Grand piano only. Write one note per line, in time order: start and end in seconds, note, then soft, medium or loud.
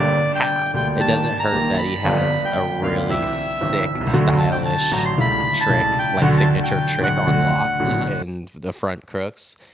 0.00 0.17 G1 medium
0.00 0.17 G2 medium
0.00 0.17 D3 medium
0.00 0.17 G3 medium
0.00 0.17 A#3 medium
0.00 0.17 G4 medium
0.74 0.96 D2 soft
0.74 0.96 D3 soft
0.74 0.96 G3 soft
0.74 0.96 A#3 soft
0.74 0.96 G4 soft
1.00 1.22 D#2 soft
1.00 1.22 D#3 soft
1.00 1.22 G3 soft
1.00 1.22 A#3 soft
1.00 1.22 G4 soft
1.52 1.75 A#1 soft
1.52 1.75 A#2 soft
1.52 1.75 D#3 soft
1.52 1.75 G3 soft
1.52 1.75 A#3 soft
1.52 1.75 G4 soft
2.05 2.27 G1 medium
2.05 2.27 G2 medium
2.05 2.27 D3 medium
2.05 2.27 G3 medium
2.05 2.27 B3 medium
2.05 2.27 F4 medium
2.82 3.05 D2 soft
2.82 3.05 D3 medium
2.82 3.04 G3 soft
2.82 3.05 B3 soft
2.82 3.05 F4 soft
3.09 3.31 C2 soft
3.09 3.31 C3 medium
3.09 3.31 E3 soft
3.09 3.31 G3 soft
3.09 3.31 C4 soft
3.09 3.31 G4 soft
3.61 3.83 G1 medium
3.61 3.83 G2 soft
3.61 3.83 E3 soft
3.61 3.83 G3 soft
3.61 3.83 C4 soft
3.61 3.83 G4 soft
3.95 4.01 B1 soft
4.01 4.07 C2 medium
4.07 4.13 C#2 medium
4.13 4.35 D2 medium
4.13 4.35 D3 medium
4.13 4.35 F#3 medium
4.13 4.35 A3 medium
4.13 4.35 F#4 medium
4.91 5.13 A1 medium
4.91 5.13 A2 medium
4.91 5.13 D3 soft
4.91 5.13 F#3 soft
4.91 5.13 A3 soft
4.91 5.13 F#4 soft
5.18 5.40 C#2 medium
5.18 5.40 C#3 soft
5.18 5.39 G3 soft
5.18 5.40 A3 soft
5.18 5.40 E4 soft
5.69 5.91 C#2 medium
5.69 5.91 C#3 medium
5.69 5.91 G3 soft
5.69 5.91 A3 soft
5.69 5.92 E4 soft
6.22 6.44 D2 medium
6.22 6.44 D3 medium
6.22 6.44 F#3 medium
6.22 6.44 A3 medium
6.22 6.44 F#4 medium
7.01 7.23 A1 soft
7.01 7.23 A2 soft
7.01 7.23 D3 soft
7.01 7.23 F#3 soft
7.01 7.23 A3 soft
7.01 7.23 F#4 soft
7.27 7.49 D2 medium
7.27 7.49 D3 medium
7.27 7.49 F#3 soft
7.27 7.49 A3 soft
7.27 7.49 F#4 soft
7.80 8.02 A1 soft
7.80 8.02 A2 medium
7.80 8.02 D3 soft
7.80 8.02 F#3 soft
7.80 8.02 A3 soft
7.80 8.02 F#4 soft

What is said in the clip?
have. It doesn't hurt that he has a really sick, stylish trick, like signature trick on lock Mm-hmm. in the front crooks.